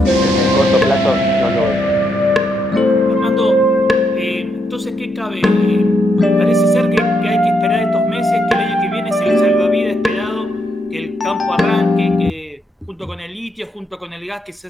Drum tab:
SD |--r---r-|--r---r-|--r---r-|--r---r-|